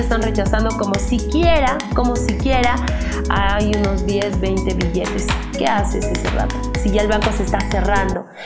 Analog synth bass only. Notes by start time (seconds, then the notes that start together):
Already playing: G#1
0.22 G#1
0.94 C#2
2.15 C#2
3.60 C#2
4.33 G#1
4.57 B1
4.81 G#1
6.02 G#1
7.47 G#1
7.96 G#1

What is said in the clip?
están rechazando como siquiera, como siquiera hay unos 10, 20 billetes. ¿Qué haces ese rato? Si ya el banco se está cerrando,